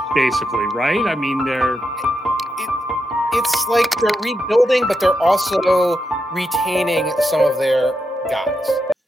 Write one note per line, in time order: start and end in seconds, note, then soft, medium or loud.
0.11 0.29 C6 medium
0.32 0.51 D6 medium
0.54 0.72 C6 medium
0.97 1.37 D6 medium
1.39 1.58 E6 medium
1.61 1.79 D6 loud
1.82 2.01 C6 medium
2.04 2.22 D6 medium
2.25 2.44 C6 medium
2.68 2.87 D6 medium
2.89 3.08 C6 medium
3.11 3.29 A#5 medium
3.32 3.51 D6 loud
3.54 3.72 C6 medium
3.75 3.94 D6 medium
3.97 4.15 C6 medium
4.39 4.80 D6 medium
4.82 5.01 E6 medium
5.04 5.22 D6 loud
5.25 5.44 C6 medium
5.46 5.65 D6 medium
5.68 6.08 C6 medium
6.11 6.51 A5 medium
6.54 6.72 A5 medium
6.75 6.94 D5 medium
6.96 7.15 C5 medium
7.18 7.36 D5 medium
7.39 7.58 C5 medium
7.82 8.23 D5 medium
8.25 8.44 E5 medium
8.46 8.65 D5 loud
8.68 8.86 C5 medium
8.89 8.92 D5 medium